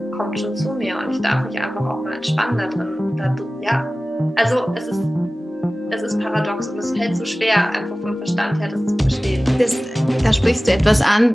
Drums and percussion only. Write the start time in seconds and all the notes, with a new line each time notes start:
8.99 kick, closed hi-hat
9.11 snare, closed hi-hat
9.23 closed hi-hat, ride
9.35 closed hi-hat
9.47 snare, clap, closed hi-hat
9.59 snare, closed hi-hat
9.71 snare, closed hi-hat, ride
9.84 closed hi-hat
9.95 closed hi-hat
10.08 snare, closed hi-hat
10.19 kick, closed hi-hat, ride
10.31 kick, closed hi-hat
10.43 snare, clap, closed hi-hat
10.55 closed hi-hat
10.67 closed hi-hat, ride
10.79 kick, closed hi-hat
10.91 kick, closed hi-hat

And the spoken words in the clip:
kommt schon zu mir und ich darf mich einfach auch mal entspannen da drin. Da, ja, also es ist es ist paradox und es fällt so schwer, einfach vom Verstand her das zu verstehen. Das, da sprichst du etwas an,